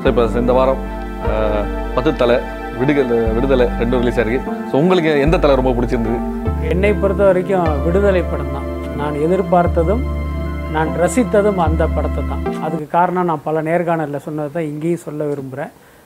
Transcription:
<<
  \new Staff \with { instrumentName = "Analog synth pad" } { \time 4/4 \key d \minor \tempo 4 = 75 << { <g'' a''>1~ | <g'' a''>1 | <f c'''>1~ | <f c'''>1 | } \\ { e''1~ | e''1 | e''1 | e''1 | } >> }
  \new Staff \with { instrumentName = "Synth keys" } { \time 4/4 \key d \minor << { <d' a'>4. <d' bes'>2 r8 | r2. r8 <bes g'>8 | <c' a'>8 <e' c''>4 <f' d''>4. r4 | r2. r8 <bes g'>8 | } \\ { <g bes f'>1 | r4. <a bes f'>8 r2 | <f c' e'>4. r2 r8 | r4. <f c' e'>4. r4 | } >> }
  \new Staff \with { instrumentName = "Clean electric guitar" } { \time 4/4 \key d \minor g8 f'8 a'8 f'8 bes8 f'8 a'8 bes8 | g8 f'8 a'8 f'8 bes8 f'8 a'8 bes8 | d8 c'8 d'16 e'16 c'8 f8 c'8 d'16 e'16 f8 | d8 bes16 c'16 d'16 e'16 c'8 f8 c'8 e'8 f8 | }
  \new Staff \with { instrumentName = "808-style bass" } { \clef bass \time 4/4 \key d \minor g,,4. g,,2~ g,,8 | g,,4. r4 g,,4. | d,4 r8 d,2~ d,8 | d,2~ d,8 d,4 r8 | }
>>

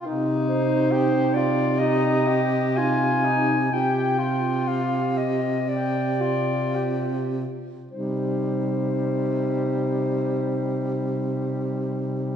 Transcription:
<<
  \new Staff \with { instrumentName = "Clarinet" } { \time 4/4 \key c \minor \tempo 4 = 57 r8 c''4 d''8 ees''4 aes''4 | g''4 f''8 ees''8 d''4. r8 | c''1 | }
  \new Staff \with { instrumentName = "Alto saxophone" } { \time 4/4 \key c \minor ees'2 g'4 ees'4 | f'4 g'4 g'4 f'8 r8 | ees'1 | }
  \new Staff \with { instrumentName = "Tenor saxophone" } { \time 4/4 \key c \minor ees'4 g'8 f'8 ees'8 g'8 f'8 ees'8 | g'8 f'4 r8 g'8 f'8 g'8 r8 | g1 | }
  \new Staff \with { instrumentName = "Baritone saxophone" } { \clef bass \time 4/4 \key c \minor c1 | c2.~ c8 r8 | c1 | }
>>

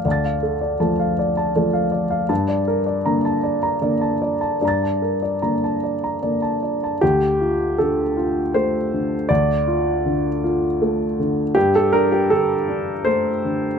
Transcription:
<<
  \new Staff \with { instrumentName = "Upright piano" } { \time 3/4 \key d \minor \tempo 4 = 79 << { <f'' a'' a'''>2. | r2. | <bes'' a'''>2. | g'4 a'4 c''4 |
d''2~ d''8 r8 | g'16 a'16 bes'16 g'16 a'4 c''4 | } \\ { d''16 f''16 a'16 d''16 a''16 f''16 d''16 a''16 d''16 f''16 d''16 f''16 | a''16 d''16 bes'16 d''16 bes''16 a''16 d''16 bes''16 d''16 a''16 d''16 a''16 | d''16 a''16 bes'16 d''16 bes''16 a''16 d''16 bes''16 d''16 a''16 d''16 a''16 | r2. |
r2. | r2. | } >> }
  \new Staff \with { instrumentName = "Upright piano" } { \clef bass \time 3/4 \key d \minor d,4 <f a>4 <f a>4 | g,4 <d bes>4 <d bes>4 | g,4 <d bes>4 <d bes>4 | d,8 f'8 d8 f'8 a8 d8 |
d,8 f'8 d8 f'8 a8 d8 | g,8 d'8 d8 d'8 a8 d8 | }
>>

